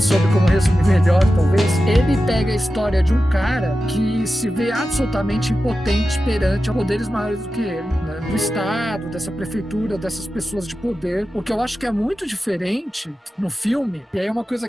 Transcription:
Already playing: F#2 G#2 E3 C#4
0.11 E3, snare, shaker
0.30 F#4, shaker
0.47 F#2 C#4, kick, shaker
0.66 F#4, kick, shaker
0.84 F#2, shaker
1.03 C#4, shaker
1.21 A3, kick, shaker
1.39 C#4, shaker
1.57 E3, snare, shaker
1.76 F#4, shaker
1.95 A1 C#4, kick, shaker
2.13 F#4, shaker
2.32 B1 B2 F#4
2.70 D#4
2.88 C#2
3.08 C#4
3.43 B1 F#4
3.81 D#4
4.17 F#4
4.56 C#4
4.75 D#4
4.92 A1 C#4
5.30 B1 B2 F#4
5.68 C#4
5.86 C#2 D#4
6.05 C#4
6.41 B1 F#4
6.79 D#4
7.16 F#4
7.52 D#4
7.90 D#2 C#4
8.22 E3
8.27 E1 B3
8.33 D#4
8.38 G#4

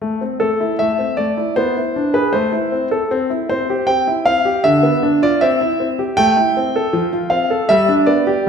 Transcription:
0.01 A3
0.21 C4
0.40 A3 A4
0.60 E4
0.79 A3 E5
0.99 C4
1.17 A3 D5
1.37 E4
1.56 B3 C5
1.77 E4
1.96 D4
2.14 G#4 B4
2.33 A3 C5
2.52 E4
2.72 C4
2.91 A4
3.11 C4
3.30 E4
3.49 C4 C5
3.70 G4
3.87 C4 G5
4.07 E4
4.26 C4 F5
4.45 G4
4.64 D3 E5
4.83 B3
5.03 D4
5.22 F4 D5
5.41 C4 E5
5.61 E4
5.80 C4
5.99 G4
6.17 A3 G5
6.37 E4
6.57 C4
6.76 A4
6.93 F3
7.13 F4
7.30 C4 F5
7.50 A4
7.69 G3 E5
7.89 D4
8.06 B3 D5
8.27 G4

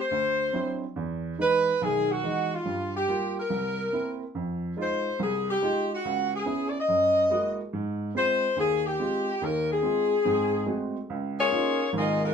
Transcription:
0.00 C5
0.11 D2
0.53 F#3 C4 D4 E4
0.96 E2
1.38 E3 G#3 D#4 B4
1.81 B1 D#3 G#4
2.11 F#4
2.23 E3 G#3 D#4
2.54 F4
2.65 G2 G3
2.96 G4
3.08 G3 A#3 F4
3.39 A#4
3.50 C2
3.92 A#3 C4 E4
4.35 F2
4.77 G#3 D#4 F4
4.81 C5
5.19 C2 G#4
5.50 G4
5.62 G#3 D#4 F4
5.94 F#4
6.05 C#2
6.36 G#4
6.46 B3 C#4 E4
6.68 D5
6.79 D#5
6.88 F#2
7.30 G#3 A#3 E4 F#4
7.73 G#2
8.15 G#3 C4 F4 C5
8.56 D#2 G#4
8.86 G4
8.99 G#3 C4 F4
9.42 D#2 D#3 A#4
9.72 G#4
9.82 G#3 C4 F4
10.25 G#2 C4
10.66 G#3 A3 C4 F#4
11.10 C#2
11.39 A#3 F4 G#4 C#5
11.51 A#3 C#4 D#4 F4
11.93 G#1 G#2
11.97 A#3 F4 G#4 D#5
12.25 G#3 D#4 F4 A#4

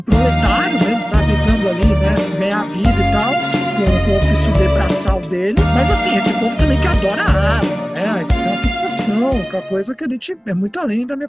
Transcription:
0.11 D#2 F3 G3 A#3 D4 D#4 F5, kick, closed hi-hat
0.46 kick, closed hi-hat
0.79 snare, closed hi-hat
1.13 D2 A#2 F3 G3 A#3 D#4 D#5, kick, closed hi-hat
1.48 kick, closed hi-hat
1.82 D2 D5, kick, closed hi-hat
2.00 D3 F3 G3 A#3 D#4
2.15 F3 G3 A#3 D4 D#4, snare, closed hi-hat
2.50 F3 G3 A#3 D4 D#4, closed hi-hat
2.82 F#1 C#3 F#3 G#3 A#3 F4 F5, kick, closed hi-hat
3.19 closed hi-hat
3.37 C#3 F#3 G#3 A#3 F4
3.52 snare, closed hi-hat
3.86 F1 D#5, kick, closed hi-hat
4.20 D2 C#3 F#3 A3 E4, closed hi-hat
4.54 C#2 D5, kick, closed hi-hat
4.89 snare, closed hi-hat
5.08 kick
5.23 closed hi-hat
5.57 D#2 F3 G3 A#3 D4 D#4 F5, kick, closed hi-hat
5.91 kick, closed hi-hat
6.24 snare, closed hi-hat
6.58 D2 A#2 F3 G3 A#3 D#4 D#5, kick, closed hi-hat
6.94 kick, closed hi-hat
7.27 D2 D5, kick, closed hi-hat
7.46 D3 F3 G3 A#3 D#4
7.60 F3 G3 A#3 D4 D#4, snare, closed hi-hat
7.96 F3 G3 A#3 D4 D#4, closed hi-hat
8.28 C#3 F#3 G#3 A#3 F4 F5, kick, closed hi-hat
8.64 kick, closed hi-hat
8.83 C#3 F#3 G#3 A#3 F4
8.97 snare, closed hi-hat
9.32 D#5, kick, closed hi-hat

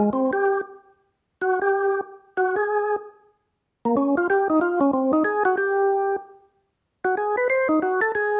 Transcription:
0.00 G#3
0.13 C4
0.33 G4
1.42 F#4
1.62 G4
2.37 F#4
2.56 G#4
3.85 A#3
3.97 C#4
4.17 F4
4.30 G4
4.50 D#4
4.61 F4
4.81 C#4
4.93 C4
5.13 D#4
5.24 G#4
5.45 F#4
5.57 G4
7.05 F#4
7.17 G#4
7.37 B4
7.50 C5
7.69 D#4
7.82 F#4
8.01 A4
8.15 G#4

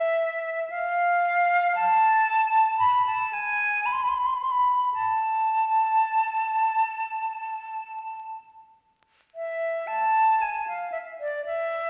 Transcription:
Already playing: E5
0.70 F5
1.75 A5
2.79 B5
3.06 A5
3.33 G#5
3.86 B5
3.92 C6
4.02 B5
4.09 C6
4.17 B5
4.26 C6
4.35 B5
4.43 C6
4.51 B5
4.94 A5
9.35 E5
9.87 A5
10.42 G#5
10.67 F5
10.92 E5
11.20 D5
11.45 E5

